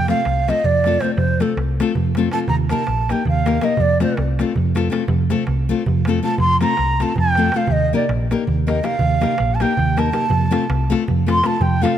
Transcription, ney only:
0.10 0.50 F5 medium
0.49 0.66 D#5 medium
0.65 1.02 D5 medium
1.00 1.15 C5 medium
1.15 1.42 C5 medium
1.41 1.57 A4 medium
2.32 2.38 A5 loud
2.49 2.55 A#5 medium
2.70 3.12 A5 medium
3.11 3.27 G5 medium
3.28 3.65 F5 medium
3.64 3.82 D#5 medium
3.81 4.02 D5 medium
4.02 4.17 C5 medium
6.24 6.39 A5 loud
6.40 6.60 C6 loud
6.61 7.03 A#5 medium
7.02 7.18 A5 medium
7.19 7.58 G5 loud
7.56 7.73 F5 medium
7.71 7.93 D#5 medium
7.95 8.10 D5 medium
8.68 8.86 D#5 medium
8.84 9.56 F5 loud
9.54 9.62 A5 medium
9.61 10.00 G5 medium
9.98 10.92 A5 medium
11.31 11.48 C6 medium
11.46 11.63 A5 medium
11.61 11.84 G5 medium
11.82 11.97 F5 medium

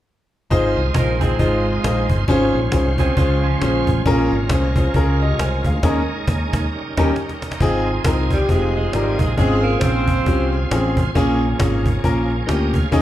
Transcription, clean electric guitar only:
0.96 1.20 A#4 medium
1.21 1.39 C4 medium
1.21 1.39 G#4 medium
1.40 2.07 G#3 medium
1.40 2.06 F4 medium
3.00 3.17 C4 medium
3.00 3.17 G#4 medium
3.17 3.42 G#3 medium
3.17 3.41 F4 medium
3.43 4.03 F3 medium
3.43 4.03 C#4 medium
6.98 7.11 G3 medium
6.98 7.10 D#4 medium

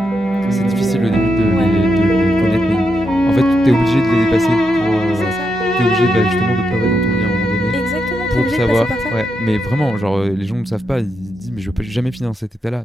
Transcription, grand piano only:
0.00 1.07 B1 soft
0.00 0.32 E5 soft
0.00 1.15 G5 soft
0.00 1.14 B5 soft
0.00 1.14 E6 soft
0.12 0.65 B4 soft
0.45 0.98 B2 soft
0.80 1.12 G4 soft
1.12 6.79 B1 soft
1.44 1.96 F#2 soft
1.77 2.28 F#4 soft
2.10 2.61 A#4 soft
2.41 2.94 C#5 soft
2.74 3.27 F#5 soft
3.08 3.61 A#5 soft
3.42 3.95 C#6 soft
3.74 4.30 A#5 soft
4.09 4.67 C#6 soft
4.44 5.05 A#5 soft
4.81 5.44 F#5 soft
5.19 5.85 C#5 soft
5.60 6.28 A#4 soft
6.03 6.68 F#2 soft
6.46 6.82 F#4 soft
6.82 9.90 B1 soft
6.82 9.91 F#2 soft
6.82 9.91 F#3 soft
6.82 9.91 B3 soft
6.82 9.91 D4 soft
6.82 9.91 F#4 soft

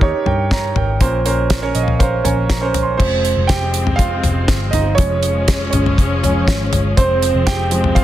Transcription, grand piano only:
0.00 1.03 D#3 medium
0.00 0.02 D#4 medium
0.00 0.20 D#4 medium
0.00 0.02 G4 medium
0.00 0.20 G4 medium
0.00 0.27 A#4 medium
0.00 1.01 C5 medium
0.00 0.20 C#5 medium
0.26 0.50 A#4 medium
0.26 0.50 G5 medium
0.52 0.76 C#5 medium
0.52 0.75 A#5 medium
0.77 1.00 A#4 soft
0.77 1.24 G5 medium
1.01 1.72 A#2 medium
1.01 1.19 C#4 medium
1.01 1.19 A#4 medium
1.01 1.19 C5 medium
1.26 1.53 C#4 medium
1.26 1.53 A#4 medium
1.26 1.53 C5 medium
1.62 1.90 C#4 medium
1.62 1.90 A#4 medium
1.62 1.90 C#5 medium
1.75 1.83 D#5 medium
1.83 1.98 F5 medium
1.99 2.18 C#4 medium
1.99 2.18 A#4 medium
1.99 2.18 C5 medium
1.99 2.23 F5 medium
2.24 2.52 C#4 medium
2.24 2.52 A#4 medium
2.24 2.52 C#5 medium
2.24 2.48 G#5 medium
2.49 2.80 A#5 medium
2.61 2.89 C#4 medium
2.61 2.89 A#4 medium
2.61 2.89 C5 medium
2.83 2.98 C6 medium
2.97 3.32 F3 soft
2.97 3.32 G#3 soft
2.97 3.46 C4 medium
2.97 3.50 C5 medium
3.47 3.96 G4 medium
3.47 4.00 G5 medium
3.96 4.70 F4 medium
3.96 4.74 F5 medium
4.71 4.97 D#4 medium
4.71 4.98 D#5 medium
4.95 5.31 F3 medium
4.95 5.31 G#3 soft
4.95 5.69 C#4 medium
4.95 5.69 C#5 medium
5.70 6.23 C#4 medium
5.70 6.42 C#5 medium
6.23 6.45 F3 soft
6.23 6.45 G#3 soft
6.23 6.46 C#4 medium
6.97 7.44 C4 medium
6.97 7.43 C5 medium
7.47 7.94 G4 medium
7.47 7.98 G5 medium
7.71 8.04 F3 medium
7.71 8.04 G#3 soft
7.71 8.04 C4 medium
7.95 8.04 F4 medium
7.95 8.04 F5 medium

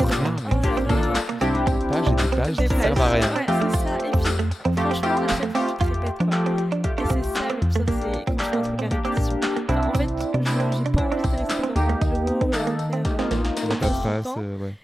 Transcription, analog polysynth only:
0.00 0.19 A#3 medium
0.00 0.19 D4 medium
0.00 0.19 F4 medium
0.00 0.20 G4 loud
0.63 0.77 A#3 loud
0.63 0.78 D4 medium
0.63 0.78 F4 medium
0.63 0.78 G4 loud
0.89 1.19 A#3 loud
0.89 1.19 D4 medium
0.89 1.19 F4 medium
0.89 1.19 A4 loud
1.41 2.24 C4 loud
1.41 2.24 D4 medium
1.41 2.24 E4 medium
1.41 2.24 G4 loud
2.70 2.84 C4 loud
2.70 2.84 D4 medium
2.70 2.84 E4 medium
2.70 2.85 A#4 loud
2.96 3.26 C4 loud
2.96 3.26 D4 medium
2.96 3.26 E4 medium
2.96 3.26 G4 loud
3.48 4.31 A3 loud
3.48 4.31 C4 medium
3.48 4.31 F4 medium
3.48 4.31 G4 loud
4.77 4.91 A3 loud
4.77 4.91 C4 medium
4.77 4.91 F4 medium
4.77 4.91 G4 loud
5.03 5.33 A3 loud
5.03 5.33 C4 medium
5.03 5.33 F4 medium
5.03 5.33 G4 loud
5.55 5.69 A3 loud
5.55 5.69 C4 medium
5.55 5.69 F4 medium
5.55 5.69 G4 loud
5.80 6.10 A3 medium
5.80 6.10 F4 medium
5.80 6.11 G4 loud
6.32 6.62 A3 medium
6.32 6.62 F4 medium
6.32 6.62 G4 loud
6.84 6.92 A3 medium
6.84 6.92 F4 medium
6.84 6.92 G4 loud
6.98 7.49 A3 medium
6.98 7.49 F4 medium
6.98 7.49 G4 loud
7.88 8.17 A#3 medium
7.88 8.17 D4 medium
7.88 8.17 G4 loud
8.39 8.69 A#3 medium
8.39 8.69 D4 medium
8.39 8.69 G4 loud
8.91 8.99 A#3 medium
8.91 8.99 D4 medium
8.91 8.99 G4 medium
9.05 9.56 A#3 medium
9.05 9.56 D4 medium
9.05 9.56 G4 loud
9.68 10.31 C4 medium
9.68 10.31 D4 medium
9.68 10.32 E4 loud
10.46 10.76 C4 medium
10.46 10.76 D4 medium
10.46 10.76 E4 loud
10.98 11.06 C4 medium
10.98 11.06 D4 medium
10.98 11.06 E4 medium
11.12 11.63 C4 medium
11.12 11.63 D4 medium
11.12 11.63 E4 medium
11.75 12.38 A#3 medium
11.75 12.38 D#4 medium
11.75 12.38 G4 loud
12.53 12.83 A#3 medium
12.53 12.83 D#4 medium
12.53 12.83 A4 loud
13.05 13.13 A#3 medium
13.05 13.13 D#4 medium
13.05 13.13 G4 loud
13.18 13.70 A#3 medium
13.18 13.70 D#4 medium
13.18 13.70 F4 loud
13.82 14.07 A3 medium
13.82 14.07 F4 medium
13.82 14.07 G4 medium

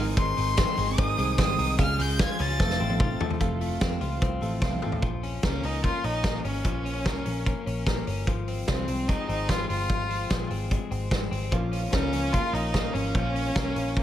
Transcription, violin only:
0.18 1.01 C6 loud
1.00 1.39 D#6 loud
1.40 1.77 D#6 loud
1.80 2.03 F6 loud
2.01 2.22 G6 loud
2.21 2.43 G#6 loud
2.42 3.21 A6 loud
5.45 5.66 C#4 medium
5.65 5.84 D#4 medium
5.85 6.06 F4 loud
6.04 6.45 D#4 medium
6.46 8.04 C#4 medium
8.68 9.10 C4 medium
9.08 9.28 D#4 loud
9.29 9.51 D#4 medium
9.49 9.69 F4 loud
9.69 10.47 F4 medium
11.92 12.34 C#4 medium
12.32 12.55 F4 loud
12.53 12.94 D#4 medium
12.93 14.03 C#4 medium

